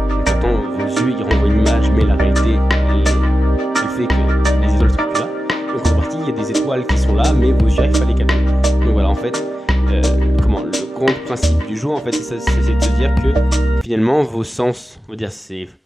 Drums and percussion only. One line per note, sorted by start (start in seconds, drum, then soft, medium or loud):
0.26 shaker soft
0.96 shaker soft
1.31 cross-stick medium
1.66 shaker soft
2.01 kick medium
2.36 shaker soft
2.71 cross-stick medium
3.06 shaker soft
3.75 shaker soft
4.10 cross-stick medium
4.45 shaker soft
4.80 kick medium
5.15 shaker soft
5.50 cross-stick medium
5.85 shaker soft
6.55 shaker soft
6.89 cross-stick medium
7.24 shaker soft
7.60 kick medium
7.94 shaker soft
8.29 cross-stick medium
8.64 shaker soft
9.34 shaker soft
9.69 cross-stick medium
10.04 shaker soft
10.39 kick loud
10.73 shaker medium
11.08 cross-stick medium
11.43 shaker soft
12.13 shaker medium
12.47 cross-stick medium
12.82 shaker medium
13.17 kick loud
13.52 shaker medium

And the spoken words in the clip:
Donc pourtant vos yeux ils renvoient une image, mais la réalité elle, est, elle fait que les étoiles sont plus là. Et en contrepartie il y a des étoiles qui sont là, mais vos yeux n'arrivent pas à les capter. Donc voilà, en fait, le, comment le grand principe du jour, en fait, c'est de se dire que finalement vos sens, on va dire c'est